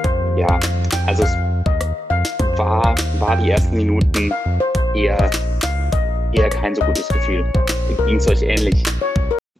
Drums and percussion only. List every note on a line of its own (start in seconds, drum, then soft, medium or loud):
0.04 kick loud
0.04 closed hi-hat medium
0.49 kick medium
0.63 snare loud
0.63 clap medium
0.63 closed hi-hat medium
0.92 snare loud
0.92 clap medium
1.22 kick medium
1.22 closed hi-hat medium
1.66 kick medium
1.81 cross-stick medium
1.81 closed hi-hat medium
2.25 snare medium
2.39 kick loud
2.39 closed hi-hat medium
2.84 kick medium
2.98 snare loud
2.98 clap medium
2.98 closed hi-hat medium
3.57 kick medium
3.57 closed hi-hat medium
4.01 kick medium
4.15 cross-stick loud
4.15 snare loud
4.15 clap medium
4.15 closed hi-hat medium
4.75 kick loud
4.75 closed hi-hat medium
5.19 kick medium
5.33 snare loud
5.33 clap medium
5.33 closed hi-hat medium
5.62 snare loud
5.62 clap medium
5.92 kick medium
5.92 closed hi-hat medium
6.37 kick medium
6.51 cross-stick medium
6.51 closed hi-hat medium
6.95 snare medium
7.10 kick loud
7.10 closed hi-hat medium
7.55 kick medium
7.69 cross-stick medium
7.69 snare loud
7.69 clap medium
7.69 closed hi-hat medium
8.28 kick medium
8.28 closed hi-hat medium
8.57 snare medium
8.72 kick medium
8.86 snare loud
8.86 clap medium
8.86 closed hi-hat medium
9.16 kick medium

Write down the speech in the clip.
ja, also es war, war die ersten Minuten eher, eher kein so gutes Gefühl. Ging es euch ähnlich?